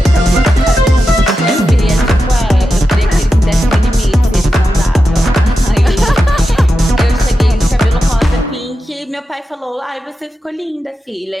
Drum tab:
RD |x---x---x---x---|----------------|----------------|----------------|
HH |xxoxxxoxxooxxxox|xxoxxxoxxxoxxxox|xxoxxxoxxxoxxxox|xxoxxxoxxxoxxxox|
CP |----x-------x---|---xx-------x---|----x-------x---|---xx-------x---|
SD |-------------oo-|----------------|----------------|----------------|
T2 |---------------o|----------------|----------------|----------------|
BD |o---o---o-------|o---o---o---o---|o---o---o---o---|o---o---o---o---|

RD |----------------|----------------|
HH |xxoxxxoxxxoxxxox|----------------|
CP |----x-x-----x---|----------------|
SD |----------------|o---------------|
T2 |----------------|----------------|
BD |o---o---o---o---|o---------------|